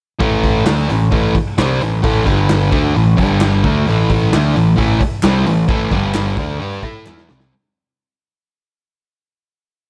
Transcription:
0.20 picked electric bass A1, distorted electric guitar A2 E3 A3, kick, open hi-hat
0.44 kick, open hi-hat
0.66 picked electric bass D2, distorted electric guitar D3 A3 D4, snare, clap, open hi-hat
0.89 picked electric bass A1, distorted electric guitar A2 E3, open hi-hat
1.12 picked electric bass A1, distorted electric guitar A2 E3 A3, kick, open hi-hat
1.34 muted distorted electric guitar stroke, muted picked electric bass stroke, kick, open hi-hat
1.58 picked electric bass C2, distorted electric guitar C3 G3 C4, snare, clap, open hi-hat
1.81 picked electric bass A1, distorted electric guitar A2 E3, open hi-hat
2.02 picked electric bass A1, distorted electric guitar A2 E3 A3, kick, open hi-hat
2.24 picked electric bass G1, distorted electric guitar G2 D3 G3, kick, open hi-hat
2.49 snare, clap, open hi-hat
2.72 picked electric bass D2, distorted electric guitar D3 A3 D4, kick, open hi-hat
2.95 picked electric bass A1, distorted electric guitar A2 E3, open hi-hat
3.16 picked electric bass G1, distorted electric guitar G2 D3 G3, kick, open hi-hat
3.41 snare, clap, open hi-hat
3.64 picked electric bass D2, distorted electric guitar D3 A3 D4, kick, open hi-hat
3.87 picked electric bass A1, distorted electric guitar A2 E3 A3, open hi-hat
4.10 kick, open hi-hat
4.33 picked electric bass D2, distorted electric guitar D3 A3 D4, snare, clap, open hi-hat
4.56 picked electric bass A1, distorted electric guitar A2 E3, open hi-hat
4.76 picked electric bass A1, distorted electric guitar A2 E3 A3, kick, open hi-hat
5.01 muted distorted electric guitar stroke, muted picked electric bass stroke, kick, open hi-hat
5.23 picked electric bass C2, distorted electric guitar C3 G3 C4, snare, clap, open hi-hat
5.46 picked electric bass A1, distorted electric guitar A2 E3, open hi-hat
5.68 picked electric bass A1, distorted electric guitar A2 E3 A3, kick, open hi-hat
5.91 picked electric bass G1, distorted electric guitar G2 D3 G3, kick, open hi-hat
6.14 snare, clap, open hi-hat
6.37 picked electric bass D2, distorted electric guitar D3 A3 D4, kick, open hi-hat
6.60 picked electric bass G2, distorted electric guitar G3 D4 G4, open hi-hat
6.83 picked electric bass A2, distorted electric guitar A3 E4 A4, kick, open hi-hat
7.05 picked electric bass E2, distorted electric guitar E3 B3 E4, snare, clap
7.17 snare
7.28 picked electric bass C2, distorted electric guitar C3 G3 C4, snare
7.40 snare

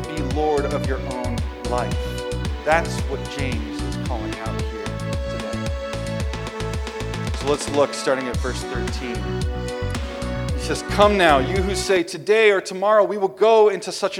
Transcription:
Already playing: analog synth pad D4 F#4 B4
0.04 soft synth lead B4, string machine B4, closed hi-hat
0.17 picked electric bass B1, closed hi-hat
0.31 soft synth lead D5, string machine D5, kick, snare, closed hi-hat
0.57 picked electric bass B1, soft synth lead D5, string machine D5, closed hi-hat
0.71 picked electric bass B1, closed hi-hat
0.84 soft synth lead C#5, string machine C#5, kick, snare, closed hi-hat
0.98 picked electric bass B1
1.11 closed hi-hat
1.24 picked electric bass F#1, closed hi-hat
1.38 kick, snare, closed hi-hat
1.64 picked electric bass B1, soft synth lead B4, string machine B4, open hi-hat
1.78 picked electric bass B1, closed hi-hat
1.91 kick, snare, closed hi-hat
2.05 picked electric bass B1
2.18 closed hi-hat
2.32 picked electric bass B1, closed hi-hat
2.45 soft synth lead A4, string machine A4, kick, snare, closed hi-hat
2.72 picked electric bass B1, closed hi-hat
2.85 picked electric bass B1, closed hi-hat
2.98 soft synth lead B4, string machine B4, kick, snare, closed hi-hat
3.12 picked electric bass B1
3.25 closed hi-hat
3.39 picked electric bass F#1, closed hi-hat
3.52 soft synth lead D4, string machine D4, kick, snare, closed hi-hat
3.79 picked electric bass B1, open hi-hat
3.92 picked electric bass B1, closed hi-hat
4.05 analog synth pad A3 A4 C#5 E5, soft synth lead E4, string machine E4, kick, snare, closed hi-hat
4.19 picked electric bass A1
4.32 soft synth lead A4, string machine A4, snare, closed hi-hat
4.46 picked electric bass A1, closed hi-hat
4.59 kick, snare, closed hi-hat
4.86 picked electric bass A1, soft synth lead C#5, string machine C#5, snare, closed hi-hat
4.99 picked electric bass A1, closed hi-hat
5.13 kick, snare, closed hi-hat
5.26 picked electric bass A1
5.40 snare, closed hi-hat
5.53 picked electric bass A2, closed hi-hat
5.66 kick, snare, closed hi-hat
5.93 picked electric bass A1, soft synth lead C#5, string machine C#5, snare, open hi-hat
6.07 picked electric bass A1, closed hi-hat
6.20 soft synth lead A4, string machine A4, kick, snare, closed hi-hat
6.33 picked electric bass A1, snare
6.47 snare, closed hi-hat
6.60 picked electric bass A1, snare, closed hi-hat
6.74 kick, snare, closed hi-hat
6.87 snare
7.00 picked electric bass A1, snare, closed hi-hat
7.14 picked electric bass A1, snare, closed hi-hat
7.27 kick, snare, closed hi-hat
7.34 snare
7.41 picked electric bass A1, snare
7.47 snare
7.54 snare, closed hi-hat
7.61 snare
7.67 picked electric bass A2, snare, closed hi-hat
7.74 snare
8.08 high tom
8.21 mid tom
8.34 analog synth pad B3 D4 F#4, kick, closed hi-hat, crash
8.48 picked electric bass B1
8.61 string machine F#4, soft synth lead F#4, closed hi-hat
8.75 picked electric bass B1
8.88 kick, snare, clap, closed hi-hat
9.15 picked electric bass B1, closed hi-hat
9.28 picked electric bass B1
9.41 soft synth lead B4, string machine B4, kick, closed hi-hat
9.55 picked electric bass B1
9.68 closed hi-hat
9.82 picked electric bass F#1
9.95 soft synth lead C#5, string machine C#5, kick, snare, clap, closed hi-hat
10.22 picked electric bass B1, open hi-hat
10.35 picked electric bass B1
10.49 soft synth lead B4, string machine B4, kick, closed hi-hat
10.62 picked electric bass B1
10.75 soft synth lead F#4, string machine F#4, closed hi-hat
10.89 picked electric bass B1
11.02 kick, snare, clap, closed hi-hat
11.29 picked electric bass B1, soft synth lead F#4, string machine F#4, closed hi-hat
11.43 picked electric bass B1
11.56 kick, closed hi-hat
11.69 picked electric bass B1
11.83 closed hi-hat

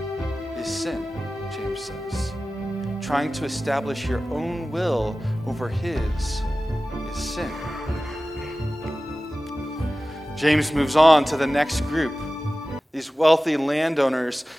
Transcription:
Already playing: french horn section G4, cello section G4, violin section E5 G5
0.19 double bass section G1, cello section E4, french horn section E4, viola section G4 C5, violin section E5, taiko
0.67 double bass section G1, viola section G4 C5
0.92 double bass section G1, viola section G4 C5
1.15 double bass section G1, viola section G4 C5, cello section G4, french horn section G4, violin section G5
1.40 double bass section G1, viola section G4 C5
1.65 double bass section G1, viola section G4 C5
1.89 double bass section G1, viola section G4 C5
2.12 double bass section A1, french horn section G3, cello section G3, violin section G4 E5, viola section G4 C5, taiko
2.35 timpani A2
2.50 timpani A2
2.60 double bass section A1, viola section G4 C5
2.66 timpani A2
2.73 timpani A2
2.80 double bass section A1, timpani A2
2.86 timpani A2, viola section G4 C5
3.03 timpani A2
3.08 double bass section A1, french horn section C4, cello section C4, viola section G4 C5, violin section C5
3.17 timpani A2
3.24 timpani A2
3.32 double bass section A1, timpani A2, viola section G4 C5
3.39 timpani A2
3.47 timpani A2
3.54 double bass section A1, timpani A2, french horn section A3, cello section A3, viola section G4 C5, violin section A4
3.62 timpani A2
3.69 timpani A2
3.76 double bass section A1, timpani A2
3.81 timpani A2, viola section G4 C5
3.92 timpani A2, cello section B3, french horn section B3, violin section B4
4.00 double bass section A1, timpani A2, violin section B4
4.04 timpani A2, cello section B3, french horn section B3, viola section G4 C5, taiko, reverse cymbal
4.14 timpani A2
4.21 timpani A2
4.29 timpani A2
4.37 timpani A2
4.45 timpani A2
4.51 double bass section A1, timpani A2, cello section A3, french horn section A3, viola section G4 C5, violin section A4 E5
4.59 timpani A2
4.67 timpani A2
4.75 double bass section A1, timpani A2, viola section G4 C5, violin section F5
4.82 timpani A2
4.89 timpani A2
4.97 double bass section A1, timpani A2, violin section E5
5.01 timpani A2, viola section G4 C5
5.12 timpani A2
5.19 timpani A2
5.24 double bass section A1, timpani A2, viola section G4 C5, violin section D5, taiko low-mid
5.35 timpani A2
5.42 timpani A2
5.48 double bass section A1, timpani A2, viola section G4 C5, violin section E5, taiko high
5.57 timpani A2
5.64 timpani A2
5.71 double bass section A1, timpani A2, viola section G4 C5, violin section G5, taiko low
5.78 timpani A2
5.86 timpani A2
5.95 cello section D2, double bass section D2, timpani D3, french horn section A3, viola section D4 F4, violin section A4 A5, concert bass drum, taiko, crash, impact
6.45 cello section D2, double bass section D2, viola section D4 F4
6.68 double bass section D2, cello section D2, viola section D4 F4, taiko low-mid
6.90 double bass section D2, cello section D2, viola section D4 F4, french horn section D4, violin section D6
7.15 double bass section D2, cello section D2, viola section D4 F4
7.38 cello section D2, double bass section D2, viola section D4 F4
7.63 double bass section D2, cello section D2, viola section D4 F4
7.87 double bass section D2, cello section D2, viola section D4 F4, french horn section F4, violin section F6, taiko
8.35 double bass section D2, cello section D2, viola section D4 F4
8.58 double bass section D2, cello section D2, viola section D4 F4, taiko low-mid
8.82 cello section D2, double bass section D2, viola section D4 F4, french horn section E4, violin section E6
9.07 double bass section D2, cello section D2, viola section D4 F4
9.31 double bass section D2, cello section D2, viola section D4 F4, french horn section D4, violin section D6
9.56 double bass section D2, cello section D2, viola section D4 F4
9.79 double bass section G1, cello section G2, french horn section G3, viola section B3 D4, violin section A4 G5 A5, taiko
10.27 double bass section G1, cello section G2, viola section B3 D4
10.52 double bass section G1, cello section G2, viola section B3 D4, taiko low-mid
10.75 double bass section G1, cello section G2, viola section B3 D4, french horn section B3, violin section B5
10.99 double bass section G1, cello section G2, viola section B3 D4
11.24 double bass section G1, cello section G2, viola section B3 D4
11.48 double bass section G1, cello section G2, viola section B3 D4
11.72 double bass section G1, cello section G2, viola section B3 D4, french horn section D4, violin section D6, taiko
12.20 double bass section G1, cello section G2, viola section B3 D4
12.43 double bass section G1, cello section G2, viola section B3 D4, taiko low-mid
12.67 double bass section G1, cello section G2, french horn section B3, viola section B3 D4, violin section B5

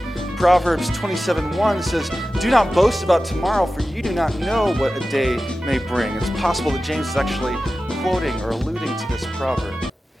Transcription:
Already playing: fingered electric bass G1
0.04 clean electric guitar D5, high conga
0.15 nylon-string guitar D4, snare, low conga, shekere
0.21 nylon-string guitar B3
0.29 clean electric guitar C#5, low conga, shekere
0.40 fingered electric bass A1, nylon-string guitar E3 B3 E4, kick, snare, crash, shekere
0.53 snare, shekere
0.65 nylon-string guitar B3 E4, low conga, shekere
0.77 fingered electric bass A2, clean electric guitar D#4, snare, high conga, shekere
0.89 clean electric guitar E4, kick, shekere
1.02 clean electric guitar D4, shekere
1.13 nylon-string guitar B3 E4, clean electric guitar E4, snare, low conga, shekere
1.27 clean electric guitar G4, shekere
1.37 fingered electric bass E2, clean electric guitar A4, kick, shekere
1.51 clean electric guitar C#4, snare
1.61 nylon-string guitar B3 E4, clean electric guitar E4, high conga
1.76 clean electric guitar A4
1.86 fingered electric bass E2, clean electric guitar B4, kick, snare, shekere
2.00 clean electric guitar C#5
2.10 fingered electric bass B1, nylon-string guitar B3, clean electric guitar E5, snare, high conga, low conga, shekere
2.24 shekere
2.33 fingered electric bass E1, nylon-string guitar E3 B3 E4 G4, clean electric guitar B4, kick, snare, shekere
2.47 clean electric guitar A4, snare, shekere
2.57 nylon-string guitar B3 E4 G4, clean electric guitar F#4, low conga, shekere
2.71 fingered electric bass E2, clean electric guitar A4, snare, high conga, shekere
2.81 clean electric guitar G4, kick, snare, shekere
2.95 shekere
3.06 nylon-string guitar B3 E4 G4, low conga
3.19 shekere
3.30 fingered electric bass G1, nylon-string guitar B3 D4, kick, shekere
3.35 nylon-string guitar G4
3.44 snare
3.53 nylon-string guitar G4, high conga, shekere
3.59 nylon-string guitar D4
3.79 fingered electric bass D2, kick, snare, shekere
4.02 fingered electric bass G1, nylon-string guitar D4 G4, snare, high conga, low conga, shekere
4.16 shekere
4.28 fingered electric bass A1, nylon-string guitar E3 B3, muted nylon-string guitar stroke, kick, snare, shekere
4.41 clean electric guitar G5, snare
4.50 nylon-string guitar E4, clean electric guitar F#5, low conga, shekere
4.55 nylon-string guitar B3
4.63 fingered electric bass A2, clean electric guitar D#5, snare, high conga, shekere
4.74 clean electric guitar E5, kick, snare, shekere
4.88 clean electric guitar C#5, shekere
5.00 clean electric guitar B4, muted nylon-string guitar stroke, snare, low conga, shekere
5.05 nylon-string guitar B3
5.13 clean electric guitar D5, shekere
5.23 fingered electric bass E2, clean electric guitar E5, kick, shekere
5.37 clean electric guitar D5, snare
5.48 nylon-string guitar E4, high conga, shekere
5.53 nylon-string guitar B3
5.62 clean electric guitar B4
5.71 fingered electric bass E2, clean electric guitar B4, kick, snare, shekere
5.87 clean electric guitar E4
5.95 fingered electric bass F#1, nylon-string guitar E4, clean electric guitar A4, snare, high conga, low conga, shekere
5.99 nylon-string guitar B3
6.09 clean electric guitar A4, shekere
6.20 fingered electric bass E1, nylon-string guitar G3 B3 E4 G4, clean electric guitar B4, kick, snare, shekere
6.33 clean electric guitar C#5, snare, shekere
6.44 nylon-string guitar B3 E4 G4, clean electric guitar A4, low conga, shekere
6.58 fingered electric bass E2, clean electric guitar F#4, snare, high conga
6.68 clean electric guitar G4, kick, low conga, shekere
6.83 clean electric guitar B3
6.92 nylon-string guitar E4 G4, clean electric guitar E4, high conga, low conga, shekere
6.96 nylon-string guitar B3
7.05 clean electric guitar G4, shekere
7.16 fingered electric bass G1, nylon-string guitar G3 B3 D4, clean electric guitar F#4, kick, snare, shekere
7.20 nylon-string guitar G4
7.30 clean electric guitar G4, snare, shekere
7.41 nylon-string guitar B3 D4 G4, clean electric guitar A4, high conga, shekere
7.54 clean electric guitar C#5, shekere
7.65 fingered electric bass D2, clean electric guitar B4, kick, snare, shekere
7.78 clean electric guitar A4, shekere
7.89 fingered electric bass E2, clean electric guitar D4, nylon-string guitar D4 G4, snare, high conga, low conga, shekere
7.93 nylon-string guitar B3
8.04 clean electric guitar F#4
8.13 fingered electric bass A1, nylon-string guitar E3 B3 E4, clean electric guitar E4, kick, snare, shekere
8.26 clean electric guitar A4, snare, shekere
8.36 nylon-string guitar B3 E4, low conga, shekere
8.50 fingered electric bass A2, snare, high conga, shekere
8.61 kick, shekere
8.76 clean electric guitar F#4, shekere
8.85 nylon-string guitar B3 E4, clean electric guitar G4, snare, shekere
8.99 clean electric guitar A#4, shekere
9.09 fingered electric bass E2, clean electric guitar B4, kick, shekere
9.22 clean electric guitar E4, snare
9.33 nylon-string guitar E4, clean electric guitar A4, shekere
9.37 nylon-string guitar B3
9.48 clean electric guitar C#5
9.57 fingered electric bass E2, clean electric guitar B4, kick, snare, shekere
9.72 clean electric guitar C#5
9.82 fingered electric bass A1, nylon-string guitar B3 E4, clean electric guitar D5, snare, high conga, low conga, shekere

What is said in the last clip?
Proverbs 27 1 says, Do not boast about tomorrow, for you do not know what a day may bring. It's possible that James is actually quoting or alluding to this proverb.